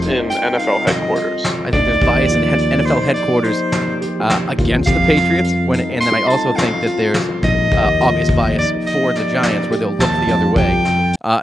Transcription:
Already playing: tonewheel organ G3 C4 F4 A4
0.02 grand piano D#4, closed hi-hat
0.30 soprano saxophone G5, closed hi-hat
0.58 grand piano D#4, soprano saxophone F5, closed hi-hat
0.87 soprano saxophone D#5, snare, closed hi-hat
1.15 grand piano F4, closed hi-hat
1.44 snare, closed hi-hat
1.73 fretless electric bass D2, grand piano D#4, soprano saxophone D5, kick, closed hi-hat
2.00 fretless electric bass D#2, tonewheel organ F3 A#3 D#4 G4, grand piano G4, kick, closed hi-hat
2.30 grand piano F4, closed hi-hat
2.58 closed hi-hat
2.85 grand piano D#4, soprano saxophone C5, closed hi-hat
3.14 soprano saxophone D5, closed hi-hat
3.43 grand piano D#4, soprano saxophone C5, closed hi-hat
3.72 snare, closed hi-hat
4.01 grand piano G4, closed hi-hat
4.30 snare, closed hi-hat
4.58 fretless electric bass D#2, grand piano F4, kick, closed hi-hat
4.85 fretless electric bass F2, tonewheel organ G3 C4 F4 A4, grand piano G4, soprano saxophone F5, kick, closed hi-hat
5.15 grand piano F4, snare, closed hi-hat
5.44 closed hi-hat
5.72 grand piano D#4, closed hi-hat
6.01 soprano saxophone C6, closed hi-hat
6.27 grand piano D#4, soprano saxophone A5, closed hi-hat
6.56 soprano saxophone F5, snare, closed hi-hat
6.86 grand piano F4, closed hi-hat
7.14 snare, closed hi-hat
7.42 fretless electric bass A#1, grand piano D#4, soprano saxophone D#5, kick, snare, closed hi-hat
7.70 fretless electric bass D#2, tonewheel organ F3 A#3 D#4 G4, grand piano G4, kick, closed hi-hat
8.00 grand piano F4, closed hi-hat
8.29 kick, closed hi-hat
8.57 grand piano D#4, soprano saxophone D5, closed hi-hat
8.87 soprano saxophone D#5, closed hi-hat
9.14 grand piano D#4, soprano saxophone D5, snare, closed hi-hat
9.43 snare, closed hi-hat
9.71 grand piano G4, closed hi-hat
9.99 fretless electric bass D#2, soprano saxophone A5, snare, closed hi-hat
10.27 fretless electric bass F2, grand piano F4, closed hi-hat
10.54 fretless electric bass F2, tonewheel organ G3 C4 F4 A4, grand piano G4, soprano saxophone G5, kick, closed hi-hat
10.84 grand piano F4, snare, closed hi-hat
11.13 closed hi-hat

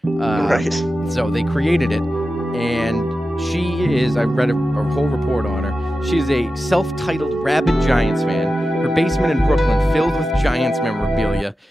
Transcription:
0.04 analog synth pad E2 E3 D4 G4, tine electric piano E3 B3 D4 G4
1.96 analog synth pad E4
3.85 analog synth pad D2 D3 C#4 F#4, tine electric piano D3 A3 C#4 F4
3.95 tine electric piano F#4
6.72 tine electric piano F#4
7.20 tine electric piano A4
7.48 tine electric piano F#4
7.66 sub bass E1, tine electric piano E3 B3 D4 F#4, analog synth pad E4 B4 E5 G5, guzheng A4
7.75 tine electric piano G4
9.10 sub bass G1
9.38 sub bass G1
9.58 guzheng B4
10.05 sub bass F#1
10.33 sub bass F#1
11.01 sub bass C#1

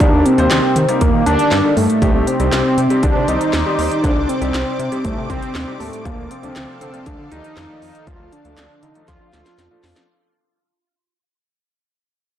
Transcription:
0.00 analog synth bass D#2, grand piano G3 A#3 D#4 G4 A#4, analog synth lead D4, kick, closed hi-hat
0.13 analog synth bass D#2
0.26 analog synth lead C4, closed hi-hat
0.38 analog synth bass D#2, grand piano G3 A#3 D#4 G4 C5, closed hi-hat
0.51 analog synth bass D#2, snare, clap, closed hi-hat
0.76 analog synth bass D#3, closed hi-hat
0.89 grand piano G3 A#3 D#4 G4 A#4, closed hi-hat
1.01 analog synth bass D#2, analog synth lead A#3, kick, closed hi-hat
1.14 analog synth bass D#3
1.26 analog synth bass D#2, grand piano D#3 G3 A#3 G4 A#4, analog synth lead D4, closed hi-hat
1.39 closed hi-hat
1.51 analog synth bass G2, snare, clap, closed hi-hat
1.64 grand piano G3 A#3 D#4 G4 A4
1.77 analog synth bass G2, analog synth lead A3, open hi-hat
1.90 closed hi-hat
2.02 analog synth bass C2, grand piano G3 C4 D4 D#4 G4, analog synth pad C5 D5 D6, kick, closed hi-hat
2.15 analog synth bass C2
2.27 analog synth lead C4, closed hi-hat
2.40 analog synth bass C2, grand piano G3 C4 D4 D#4 G4, closed hi-hat
2.52 analog synth bass C2, snare, clap, closed hi-hat
2.78 analog synth bass C3, closed hi-hat
2.90 grand piano G3 C4 D4 D#4 G4, closed hi-hat
3.03 analog synth bass C2, analog synth lead D4, kick, closed hi-hat
3.15 analog synth bass C3
3.28 analog synth bass C2, grand piano G3 C4 D#4 G4 D5, analog synth lead D#4, closed hi-hat
3.41 closed hi-hat
3.53 analog synth bass D#2, snare, clap, closed hi-hat
3.66 grand piano G3 C4 D#4 G4 D5
3.79 analog synth bass D#2, open hi-hat
3.91 closed hi-hat
4.04 analog synth bass C2, grand piano G3 C4 D4 D#4 A4, analog synth lead D4, kick, closed hi-hat
4.17 analog synth bass C2
4.22 analog synth lead D4
4.29 analog synth lead C4, closed hi-hat
4.41 analog synth bass C2, grand piano G3 C4 D4 D#4 G4, closed hi-hat
4.54 analog synth bass C2, snare, clap, closed hi-hat
4.79 analog synth bass C3, closed hi-hat
4.92 grand piano G3 C4 D4 D#4 G4, closed hi-hat
5.05 analog synth bass C2, analog synth lead A3, kick, closed hi-hat
5.17 analog synth bass C3
5.30 analog synth bass C2, grand piano G3 C4 D4 D#4 G4, analog synth lead C4, kick, closed hi-hat
5.42 closed hi-hat
5.55 analog synth bass D#2, snare, clap, closed hi-hat
5.67 grand piano G3 C4 D4 D#4 G4
5.80 analog synth bass D#2, analog synth lead A3, open hi-hat
5.93 closed hi-hat
6.05 analog synth bass D2, grand piano F3 A3 D4 F4 A4, analog synth lead A#3, analog synth pad A4 F5, kick, closed hi-hat
6.18 analog synth bass D2
6.31 analog synth lead C4, closed hi-hat
6.43 analog synth bass D2, grand piano F3 A3 D4 F4 A4, closed hi-hat
6.56 analog synth bass D2, snare, clap, closed hi-hat
6.81 analog synth bass D3, analog synth lead C4, closed hi-hat
6.93 grand piano F3 A3 D4 F4 A4, closed hi-hat
7.06 analog synth bass D2, analog synth lead D4, kick, closed hi-hat
7.19 analog synth bass D3
7.31 analog synth bass D2, grand piano F3 A3 F4 G4 D5, analog synth lead D#4, closed hi-hat
7.44 closed hi-hat
7.57 analog synth bass F2, snare, clap, closed hi-hat
7.69 grand piano F3 A3 F4 A4 D5
7.82 analog synth bass F2, open hi-hat
7.95 closed hi-hat
8.07 analog synth bass D2, grand piano F3 A3 D4 F4 A4, analog synth lead F4, kick, closed hi-hat
8.20 analog synth bass D2
8.33 analog synth lead D4, closed hi-hat
8.45 analog synth bass D2, grand piano F3 A3 D4 F4 A4, closed hi-hat
8.57 analog synth bass D2, snare, clap, closed hi-hat
8.83 analog synth bass D3, analog synth lead D#4, closed hi-hat
8.95 grand piano F3 A3 D4 F4 A4, closed hi-hat
9.08 analog synth bass D2, analog synth lead F4, kick, snare, closed hi-hat
9.21 analog synth bass D3
9.33 analog synth bass D2, grand piano F3 A3 D4 F4 A4, analog synth lead F4, snare, closed hi-hat
9.46 snare, closed hi-hat
9.58 analog synth bass F2, snare, closed hi-hat
9.71 grand piano F3 A3 D4 F4 A4
9.84 analog synth bass F2, snare, open hi-hat
9.96 snare, closed hi-hat

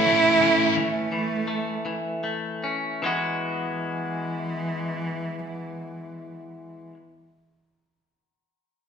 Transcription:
Already playing: clean electric guitar E3 C#4 C#5, cello E4
0.06 distorted electric guitar E3 A3 C#4 E4, clean electric guitar A3
0.41 distorted electric guitar E3 A3 C#4 E4, clean electric guitar C#4
0.76 clean electric guitar E3, cello A3
1.12 clean electric guitar E3
1.48 clean electric guitar A3
1.85 clean electric guitar E3
2.24 clean electric guitar A3
2.64 clean electric guitar C#4
3.02 clean electric guitar E3 G#3 B3 F#4, cello E3

